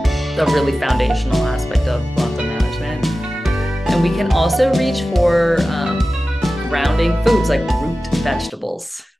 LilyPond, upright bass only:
\new Staff \with { instrumentName = "Upright bass" } { \clef bass \time 4/4 \key d \major \tempo 4 = 141 d,2 a,,2 | d,2 a,,2 | g,,2 d,2 | g,,4 d,4 cis,4 b,,4 |
a,,2 e,,2 | }